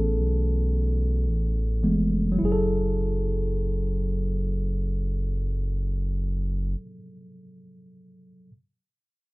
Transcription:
0.00 0.20 A1 medium
0.00 1.82 E3 soft
0.00 1.82 A3 soft
0.00 1.82 B3 soft
0.00 1.80 C#4 medium
0.00 2.38 G#4 soft
0.00 1.79 A4 medium
0.18 1.29 B1 medium
1.27 1.86 A1 medium
1.83 2.38 F1 medium
1.83 2.38 E3 soft
1.83 2.38 G#3 soft
1.83 2.38 A3 soft
1.83 2.38 B3 soft
2.32 6.78 F#3 medium
2.39 6.75 F#1 medium
2.39 6.85 E4 medium
2.45 6.91 G#4 medium
2.52 6.98 A4 medium

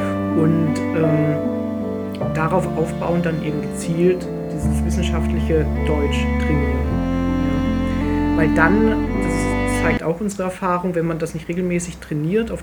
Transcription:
0.00 2.19 G2 medium
0.00 0.32 G3 medium
0.00 4.59 A3 medium
0.00 2.22 D4 medium
0.00 2.22 B4 medium
0.00 1.00 D5 medium
0.30 0.68 A3 medium
0.30 0.89 D4 soft
0.67 1.03 B3 medium
0.67 1.28 B3 soft
1.03 1.41 B3 soft
1.03 1.67 A4 soft
1.03 2.18 E5 medium
1.42 1.83 A3 soft
1.42 2.06 B3 soft
1.81 2.23 G3 soft
1.81 2.22 A4 soft
2.21 4.58 D2 soft
2.21 3.35 F3 soft
2.21 4.62 C5 medium
2.21 4.19 D5 medium
2.21 4.63 F5 medium
2.63 3.28 F4 soft
3.04 3.68 C4 soft
3.44 3.85 G3 soft
3.44 4.07 A4 soft
3.83 4.24 F3 soft
3.83 4.47 C4 soft
4.22 4.60 E3 soft
4.22 4.62 A4 soft
4.61 6.91 D2 medium
4.61 6.86 D2 soft
4.61 5.77 A3 medium
4.61 9.08 A3 medium
4.61 9.08 F4 medium
4.61 9.08 D5 medium
5.01 5.62 F4 soft
5.39 5.99 A3 soft
5.76 6.88 B3 medium
5.76 6.37 A4 soft
6.15 6.75 A3 soft
6.53 6.90 A4 soft
6.89 9.13 F1 medium
6.89 9.08 F2 soft
6.89 8.02 C4 medium
7.28 7.87 D4 soft
7.65 8.24 A3 soft
8.01 9.11 D4 medium
8.01 8.60 A4 soft
8.39 8.97 A3 soft
8.77 9.13 A4 soft
9.11 9.97 G1 medium
9.11 9.97 G2 medium
9.11 9.97 A3 medium
9.11 9.97 B3 medium
9.11 9.97 G4 medium
9.11 9.97 D5 medium
9.51 9.97 D4 soft
9.87 9.97 A3 soft

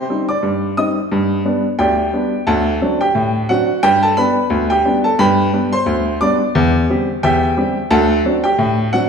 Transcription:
0.00 0.25 C5 medium
0.00 0.25 G5 medium
0.00 0.26 C6 loud
0.09 0.28 G3 medium
0.09 0.28 C4 medium
0.09 0.29 D#4 medium
0.29 0.74 D5 medium
0.29 0.67 D6 medium
0.43 0.72 G2 medium
0.77 0.96 G3 medium
0.77 0.96 C4 medium
0.77 0.97 D#4 medium
0.77 1.09 D#5 medium
0.77 1.05 D#6 loud
1.12 1.40 G2 loud
1.45 1.64 G3 medium
1.45 1.64 B3 medium
1.45 1.64 D4 medium
1.79 2.08 D2 medium
1.79 2.44 G4 medium
1.79 2.44 D5 medium
1.79 2.44 G5 loud
2.13 2.32 G3 medium
2.13 2.32 B3 medium
2.13 2.32 D4 medium
2.47 2.76 D2 loud
2.47 2.97 A4 medium
2.47 2.97 F#5 medium
2.47 2.98 A5 loud
2.81 3.00 F#3 medium
2.81 3.00 C4 medium
2.81 3.00 D4 medium
3.01 3.46 G4 medium
3.01 3.47 G5 loud
3.15 3.44 A2 medium
3.49 3.68 F#3 medium
3.49 3.68 C4 medium
3.49 3.69 D4 medium
3.49 3.81 F#4 medium
3.49 3.81 F#5 loud
3.83 4.12 G2 loud
3.83 4.02 G4 medium
3.83 4.03 G5 loud
4.03 4.17 A4 medium
4.03 4.17 A5 loud
4.17 4.36 G3 medium
4.17 4.36 B3 medium
4.17 4.36 D4 medium
4.17 4.68 B4 medium
4.17 4.60 B5 loud
4.50 4.79 D2 loud
4.70 5.03 G4 medium
4.70 4.98 G5 loud
4.84 5.03 G3 medium
4.84 5.04 B3 medium
4.84 5.04 D4 medium
5.04 5.18 A4 medium
5.04 5.19 A5 loud
5.19 5.48 G2 loud
5.19 5.70 B4 medium
5.19 5.70 G5 loud
5.19 5.70 B5 loud
5.53 5.72 G3 medium
5.53 5.72 B3 medium
5.53 5.72 D4 medium
5.73 6.18 C5 medium
5.73 6.18 C6 loud
5.86 6.15 D2 loud
6.21 6.40 G3 medium
6.21 6.40 B3 medium
6.21 6.40 D4 medium
6.21 6.53 D5 medium
6.21 6.48 D6 loud
6.55 6.84 E2 loud
6.90 7.08 G3 medium
6.90 7.08 C4 medium
6.90 7.09 G4 medium
7.23 7.52 E2 medium
7.23 7.56 G4 medium
7.23 7.88 E5 medium
7.23 7.88 G5 loud
7.57 7.75 G3 medium
7.57 7.76 C4 medium
7.57 7.76 G4 medium
7.91 8.20 D2 loud
7.91 8.41 A4 loud
7.91 8.41 F#5 medium
7.91 8.34 A5 loud
8.25 8.43 F#3 medium
8.25 8.44 C4 medium
8.25 8.44 D4 medium
8.44 8.90 G4 medium
8.44 8.90 G5 loud
8.58 8.87 A2 loud
8.93 9.08 F#3 medium
8.93 9.08 C4 medium
8.93 9.08 D4 medium
8.93 9.08 F#4 medium
8.93 9.08 F#5 loud

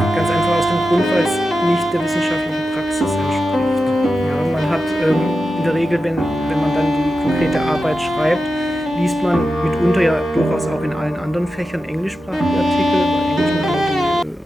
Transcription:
0.00 2.97 G#2 medium
0.00 0.93 F4 medium
0.93 0.99 F4 medium
0.98 2.96 G#3 soft
0.98 2.96 C4 soft
0.98 1.27 D#4 medium
0.98 2.97 D#4 soft
1.25 1.53 G4 medium
1.51 1.94 F4 medium
1.94 2.01 F4 medium
2.00 2.50 D#4 medium
2.51 3.03 D#4 medium
3.01 4.01 G2 medium
3.01 3.55 D4 medium
3.53 4.05 C4 medium
4.04 6.14 G2 medium
4.04 4.56 B3 medium
4.57 4.65 D#4 medium
4.64 4.74 D4 medium
4.72 5.14 D#4 medium
5.10 6.15 F3 soft
5.10 6.15 G3 soft
5.10 6.16 B3 soft
5.10 5.93 D4 medium
6.17 9.30 D2 medium
6.17 7.30 D4 medium
7.25 9.30 C3 soft
7.25 9.30 F3 soft
7.25 9.30 C4 soft
7.25 7.56 D#4 medium
7.54 7.74 G4 medium
7.74 7.84 G4 medium
7.82 8.37 F4 medium
8.35 8.88 D#4 medium
8.86 9.40 D4 medium
9.33 12.35 D#2 medium
9.38 10.91 A#3 medium
10.37 12.35 D#3 soft
10.37 12.35 G3 soft
10.37 12.35 D4 soft
12.33 12.42 D#4 medium
12.40 14.23 F2 medium
12.40 13.39 D4 loud
13.37 14.23 F3 medium
13.37 14.23 G#3 soft
13.37 13.65 D#4 medium
13.37 14.23 D#4 medium
13.63 13.70 G4 medium
13.68 13.75 F4 medium
13.74 13.89 G4 medium
13.88 14.23 F4 medium

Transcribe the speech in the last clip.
Ganz einfach aus dem Grund, weil es nicht der wissenschaftlichen Praxis entspricht. Ja, man hat ähm, in der Regel, wenn, wenn man dann die konkrete Arbeit schreibt, liest man mitunter ja durchaus auch in allen anderen Fächern englischsprachige Artikel, weil Englisch nun einmal die äh,